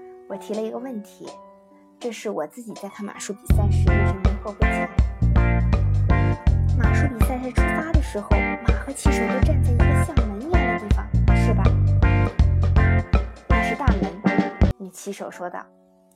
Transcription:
0.54 closed hi-hat
1.27 closed hi-hat
2.01 closed hi-hat
2.76 closed hi-hat
3.50 fingered electric bass F1, kick, closed hi-hat
3.73 closed hi-hat
3.87 fingered electric bass F1, clean electric guitar F3 A3 C4 F4, kick, closed hi-hat
4.25 kick, cross-stick, closed hi-hat
4.47 closed hi-hat
4.61 clean electric guitar F3 A3 C4 F4, kick, closed hi-hat
4.99 kick, closed hi-hat
5.22 fingered electric bass A#1, closed hi-hat
5.35 fingered electric bass A#1, clean electric guitar F3 A#3 D4 F4, kick, closed hi-hat
5.60 closed hi-hat
5.72 fingered electric bass G1, kick, cross-stick, closed hi-hat
5.94 closed hi-hat
6.09 fingered electric bass G1, clean electric guitar F3 A#3 D4 F4, kick, open hi-hat
6.32 closed hi-hat
6.47 fingered electric bass F1, kick, closed hi-hat
6.69 closed hi-hat
6.83 fingered electric bass F1, clean electric guitar F3 A3 C4 F4, kick, closed hi-hat
7.21 kick, cross-stick, closed hi-hat
7.43 closed hi-hat
7.57 clean electric guitar F3 A3 C4 F4, kick, closed hi-hat
7.81 closed hi-hat
7.94 kick, closed hi-hat
8.17 closed hi-hat
8.31 clean electric guitar G3 A#3 D4 G4, kick, closed hi-hat
8.68 kick, cross-stick, closed hi-hat
8.90 closed hi-hat
9.05 clean electric guitar G3 A#3 D4 G4, kick, open hi-hat
9.27 clean electric guitar G3 A#3 D4 G4, cross-stick
9.42 fingered electric bass F1, kick, closed hi-hat
9.65 closed hi-hat
9.79 fingered electric bass F1, clean electric guitar F3 A3 C4 F4, kick, closed hi-hat
10.02 closed hi-hat
10.17 kick, cross-stick, closed hi-hat
10.41 closed hi-hat
10.53 clean electric guitar F3 A3 C4 F4, kick, closed hi-hat
10.78 closed hi-hat
10.91 kick, closed hi-hat
11.14 fingered electric bass A#1, closed hi-hat
11.28 fingered electric bass A#1, clean electric guitar F3 A#3 D4 F4, kick, closed hi-hat
11.65 fingered electric bass G1, kick, cross-stick, closed hi-hat
11.87 closed hi-hat
12.02 fingered electric bass G1, clean electric guitar F3 A#3 D4 F4, kick, open hi-hat
12.25 cross-stick, closed hi-hat
12.39 fingered electric bass F1, kick, closed hi-hat
12.62 cross-stick, closed hi-hat
12.76 fingered electric bass F1, clean electric guitar F3 A3 C4 F4, kick, closed hi-hat
12.99 closed hi-hat
13.13 kick, cross-stick, closed hi-hat
13.36 closed hi-hat
13.50 clean electric guitar F3 A3 C4 F4, kick, open hi-hat
13.75 closed hi-hat
13.88 kick, snare
14.02 snare
14.24 clean electric guitar G3 A#3 D4 G4, snare
14.38 snare
14.61 fingered electric bass G1, kick, snare

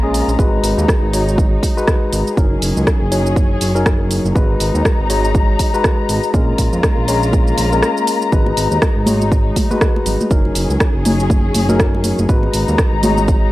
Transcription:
Already playing: analog synth bass A#1, string section A#3 F4 A#5
0.03 tine electric piano G#3 C#4 G#4
0.14 open hi-hat, shaker
0.28 analog synth bass A#1, shaker
0.39 analog synth bass G#1, tine electric piano G#3 F#4 B4, string section G#3 D#4, kick, shaker
0.63 analog synth bass G#1, open hi-hat, shaker
0.78 analog synth bass D#2, shaker
0.88 kick, cross-stick, shaker
1.02 analog synth bass G#1
1.13 tine electric piano G#3 F#4 C#5, open hi-hat, shaker
1.28 shaker
1.38 kick, shaker
1.63 kick, open hi-hat, shaker
1.77 tine electric piano G#3 F#4 B4, shaker
1.88 kick, cross-stick, shaker
2.12 analog synth bass G#1, open hi-hat, shaker
2.27 shaker
2.37 analog synth bass F#1, tine electric piano F#3 D#4 A#4, string section F#3 C#4 G#4, kick, shaker
2.62 analog synth bass F#1, open hi-hat, shaker
2.77 analog synth bass C#2, shaker
2.87 kick, cross-stick, shaker
3.01 analog synth bass F#1
3.12 tine electric piano F#3 D#4 C#5, open hi-hat, shaker
3.26 shaker
3.36 kick, shaker
3.61 analog synth bass F#1, open hi-hat, shaker
3.75 tine electric piano F#3 D#4 A#4, shaker
3.86 kick, cross-stick, shaker
4.11 open hi-hat, shaker
4.25 analog synth bass F#1, shaker
4.35 analog synth bass G#1, string section G#3 D#4 A#5, tine electric piano G#3 F#4 B4, kick, shaker
4.60 analog synth bass G#1, open hi-hat, shaker
4.75 analog synth bass D#2, shaker
4.85 kick, cross-stick, shaker
5.00 analog synth bass G#1
5.10 tine electric piano G#3 F#4 C#5, open hi-hat, shaker
5.25 shaker
5.35 kick, shaker
5.59 kick, open hi-hat, shaker
5.74 tine electric piano G#3 F#4 B4, shaker
5.84 kick, cross-stick, shaker
6.09 analog synth bass G#1, open hi-hat, shaker
6.23 shaker
6.34 analog synth bass A#1, tine electric piano G#3 C#4 A#4, string section A#3 F4 A#5, kick, shaker
6.58 analog synth bass A#1, kick, open hi-hat, shaker
6.73 analog synth bass F2, shaker
6.83 kick, cross-stick, shaker
6.98 analog synth bass A#1
7.08 tine electric piano G#3 C#4 C#5, open hi-hat, shaker
7.23 shaker
7.33 kick, shaker
7.47 shaker
7.58 analog synth bass A#1, open hi-hat, shaker
7.73 tine electric piano G#3 C#4 A#4, shaker
7.82 cross-stick, shaker
7.97 shaker
8.07 open hi-hat, shaker
8.22 shaker
8.32 analog synth bass G#1, string section G#3 D#4, tine electric piano G#3 F#4 B4, kick, shaker
8.46 muted conga
8.57 analog synth bass G#1, open hi-hat, shaker
8.71 analog synth bass D#2, shaker
8.82 kick, cross-stick, muted conga, shaker
8.96 analog synth bass G#1
9.06 tine electric piano G#3 F#4 C#5, open hi-hat, high conga, shaker
9.22 muted conga, shaker
9.32 kick, shaker
9.56 kick, open hi-hat, muted conga, high conga, low conga, shaker
9.71 tine electric piano G#3 F#4 B4, high conga, shaker
9.81 kick, cross-stick, shaker
9.96 muted conga
10.06 analog synth bass G#1, open hi-hat, low conga, shaker
10.21 high conga, shaker
10.30 analog synth bass F#1, string section F#3 C#4 G#4, tine electric piano F#3 D#4 A#4, kick, shaker
10.45 muted conga
10.55 analog synth bass F#1, open hi-hat, shaker
10.69 analog synth bass C#2, shaker
10.80 kick, cross-stick, muted conga, shaker
10.94 analog synth bass F#1
11.05 tine electric piano F#3 D#4 C#5, open hi-hat, high conga, shaker
11.20 muted conga, shaker
11.30 kick, high conga, shaker
11.54 analog synth bass F#1, open hi-hat, muted conga, high conga, shaker
11.69 tine electric piano F#3 D#4 A#4, high conga, shaker
11.80 kick, cross-stick, shaker
11.95 muted conga
12.04 open hi-hat, high conga, shaker
12.19 analog synth bass F#1, high conga, shaker
12.29 analog synth bass G#1, string section G#3 D#4 A#5, tine electric piano G#3 F#4 B4, kick, shaker
12.43 muted conga
12.53 analog synth bass G#1, open hi-hat, shaker
12.68 analog synth bass D#2, shaker
12.78 kick, cross-stick, muted conga, shaker
12.93 analog synth bass G#1
13.03 tine electric piano G#3 F#4 C#5, open hi-hat, high conga, shaker
13.18 muted conga, shaker
13.28 kick, shaker

